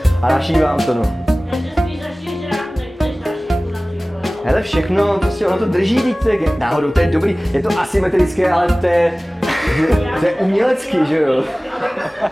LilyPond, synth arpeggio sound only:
\new Staff \with { instrumentName = "Synth arpeggio sound" } { \time 7/8 \key f \minor \tempo 4 = 122 r8 ees'8 f'4 r8 ees'8 c'8 | f'4 r8 aes'4 ees'8 ees'8 | f'4 r8 aes'4 ees'8 ees'8 | f'4 r8 aes'4 ees'8 ees'8 |
f'4 r8 aes'4 ees'8 ees'8 | f'4 r8 aes'4 ees'8 ees'8 | }